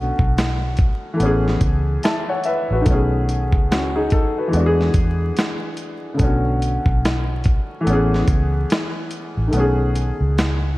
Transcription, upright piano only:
Already playing: D3 A3 B3 C#4 F#4
1.14 E3 A3
1.20 B3 C#4
1.26 G#4
2.04 E5 A5
2.29 C#5 F#5
2.45 B4 E5
2.73 F#4 B4
2.81 D#3 A3
2.88 B3 C#4
2.94 G#4
3.71 C#4 F#4
3.96 D#4 G#4
4.12 D#4 A4
4.38 F#4 B4
4.48 E3 G#3
4.54 B3 D4
4.60 F#4
4.66 G#4
6.14 C#3 A3
6.20 D3 B3 C#4
6.26 F#4
7.81 E3 A3
7.87 B3 C#4
7.93 G#4
9.48 D#3 A3
9.54 B3 C#4
9.60 G#4

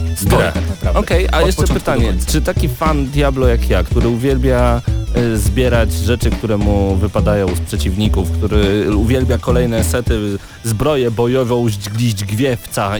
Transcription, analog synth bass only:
Already playing: E2
0.26 E3
0.55 E2
0.84 A1
1.13 B1
1.61 A1
1.99 B1
2.28 B1
2.57 B2
2.86 B1
3.15 A1
3.43 B1
3.91 A1
4.30 B1
4.59 B1
4.88 A2
5.07 A1
5.36 B1
5.46 B1
5.65 D2
5.74 E2
6.22 D2
6.61 E2
6.90 E2
7.19 E3
7.47 E2
7.76 D2
8.05 E2
8.53 D2
8.92 E2
9.21 E2
9.49 E3
9.78 E2
10.07 A1

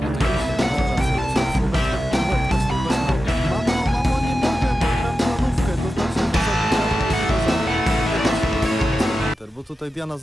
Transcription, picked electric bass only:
0.01 C#2
0.20 C2
0.39 C2
0.58 C2
0.78 C2
0.97 C2
1.16 C2
1.35 C2
1.55 C2
1.74 C2
1.92 C2
2.13 C2
2.31 C2
2.50 C2
2.71 C2
2.90 C2
3.08 C2
3.28 E1
3.47 E1
3.66 E1
3.85 E1
4.04 E1
4.23 E1
4.43 E1
4.62 E1
4.81 E1
5.00 E1
5.20 E1
5.38 E1
5.57 E1
5.76 E1
5.96 E1
6.15 E1
6.33 A1
6.53 A1
6.71 A1
7.10 A1
7.29 A1
7.47 E2
7.66 E1
7.86 A1
8.04 A1
8.24 A1
8.43 E1
8.62 A2
8.81 A1
9.00 G2
9.20 G1

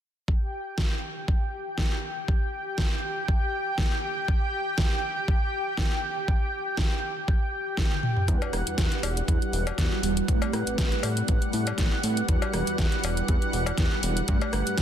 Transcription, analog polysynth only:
8.27 G3 D4 E4 F#4 B4
10.03 G3 D4 E4 F#4 B4
10.27 A3 C4 E4 G4 B4
12.03 A3 C4 E4 G4 B4
12.28 G3 E4 F#4 B4
14.03 G3 D4 E4 F#4 B4
14.27 A3 D4 B4

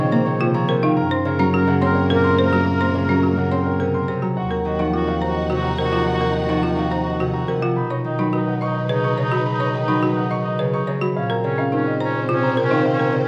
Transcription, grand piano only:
Already playing: D#5
0.12 A#5
0.27 C#5
0.41 C5
0.55 A#5
0.69 C5
0.84 F5
0.97 A#5
1.12 C6
1.26 C#5
1.39 A#5
1.53 A#4
1.68 F#5
1.81 C6
1.95 C#5
2.10 C5
2.24 C6
2.38 C5
2.52 A#5
2.66 A#5
2.80 C6
2.95 C#5
3.09 A#5
3.23 A#4
3.38 F#5
3.51 C6
3.66 C#5
3.80 C5
3.94 C6
4.09 C5
4.23 A#5
4.37 F#5
4.51 A#5
4.66 D#5
4.80 F#5
4.94 A#4
5.08 F5
5.22 A#5
5.36 D#5
5.50 C5
5.64 A#5
5.79 C5
5.92 F#5
6.07 F#5
6.21 A#5
6.35 D#5
6.50 F#5
6.63 A#4
6.77 F5
6.91 A#5
7.06 D#5
7.20 C5
7.34 A#5
7.48 C5
7.62 F#5
7.76 B5
7.91 C#6
8.05 D#5
8.19 B5
8.34 B4
8.48 F#5
8.62 C#6
8.76 D#5
8.90 C#5
9.04 C#6
9.18 C#5
9.32 B5
9.46 B5
9.60 C#6
9.74 D#5
9.88 B5
10.03 B4
10.17 F#5
10.31 C#6
10.45 D#5
10.59 C#5
10.74 C#6
10.88 C#5
11.02 B5
11.16 F5
11.30 A#5
11.44 C#5
11.59 F5
11.73 A#4
11.87 D#5
12.01 A#5
12.15 C#5
12.29 C5
12.43 A#5
12.57 C5
12.72 F5
12.86 F5
13.00 A#5
13.14 C#5

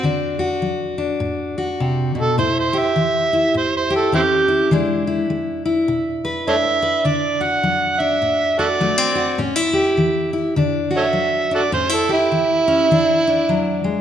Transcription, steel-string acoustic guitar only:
Already playing: F#4
0.03 D3 D4
0.39 F#4
0.62 F#3
0.98 D4
1.20 A2
1.58 F#4
1.80 C3
2.15 B2
2.38 A2 E4
2.73 G4
2.96 E3
3.33 E4
3.54 A2
3.90 G4
4.12 E3 C#4
4.48 E4
4.71 E3 G#3 D4 E4
5.07 E4
5.30 G#3
5.65 E4
5.88 B2
6.25 B4
6.47 G#3 D4
6.82 B4
7.05 D3 D4
7.41 F#4
7.63 F#3
8.00 D4
8.22 A2
8.59 F#4
8.80 F#3 A3
8.98 C4
9.15 F#4
9.38 A2 C#4
9.56 E4
9.73 G4
9.97 E3
10.33 E4
10.56 D3 D4
10.91 F#4
11.13 F#3
11.51 D4
11.72 A2 C#4
11.89 E4
12.09 G4
12.32 E3
12.68 C#4
12.91 E3 D4
13.27 D4
13.49 F#3
13.84 G#3

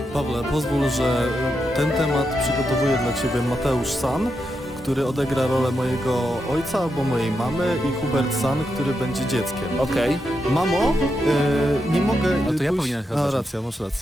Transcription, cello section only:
0.06 D3
0.62 C3
2.30 B2
2.86 A2
3.44 B2
4.02 D3
5.18 G3
5.38 A3
5.56 B3
5.75 G3
6.13 F#3
6.31 E3
7.27 G#3
7.46 A3
7.64 B3
7.83 C4
8.02 B3
8.39 A3
8.58 G3
8.96 F#3
9.14 G3
9.69 B3
9.88 C#4
10.06 D4
10.25 E4
10.43 F#4
10.62 G4
10.81 E4
11.00 C#4
11.18 E4
11.37 A3
11.92 A#3
12.11 B3
12.30 C#4

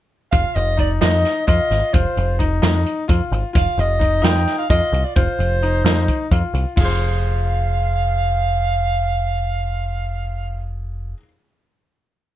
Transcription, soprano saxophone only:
0.32 F5
0.56 D#5
0.80 D5
1.01 D#5
1.47 D#5
1.94 C5
3.57 F5
3.80 D#5
4.24 G5
4.59 F5
4.70 D#5
5.04 D5
5.16 C5
6.77 F5

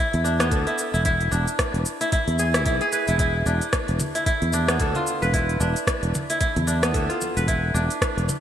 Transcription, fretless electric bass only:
0.14 E2
0.52 D2
0.94 E1
1.32 E1
1.74 E1
2.28 E2
2.66 B1
3.08 E1
3.46 E1
3.89 E1
4.42 E2
4.80 D2
5.23 E1
5.61 E1
6.03 E1
6.56 E2
6.94 D2
7.37 E1
7.74 E1
8.17 E1

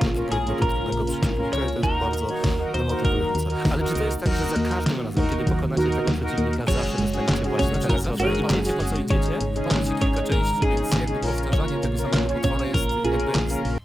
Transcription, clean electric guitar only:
Already playing: F4
0.32 G#4
0.62 A#4
1.53 C#5
1.83 A#4
2.74 C5
3.05 A#4
6.68 C#5
7.59 C#5
7.90 A#4
8.20 G#4
9.11 C#5
10.02 C#5
10.32 A#4
10.62 G#4
11.53 C#5
12.44 C#5
12.74 A#4
13.05 G#4

